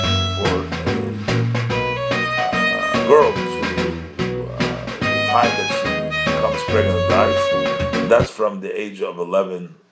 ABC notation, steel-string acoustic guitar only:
X:1
M:4/4
L:1/8
Q:"Swing" 1/4=144
K:B
V:1 name="Steel-string acoustic guitar"
[C,E,A,CF] z [C,E,A,CF] z [C,E,A,CF] z [C,E,A,CF] z | [B,,F,A,DF] z [B,,F,A,DF] z [B,,F,A,DF] z [B,,F,A,DF] z | [E,F,B,FB] z [E,F,B,FB] z [E,F,B,FB] z [E,F,B,FB] z | [D,G,B,DG] z [D,G,B,DG] z [D,G,B,DG] z [D,G,B,DG] z |
[C,E,A,CF] z [C,E,A,CF] z [C,E,A,CF] z [C,E,A,CF] z |]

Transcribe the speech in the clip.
for a uh, girl to uh, the time that she becomes pregnant and dies, and that's from the age of 11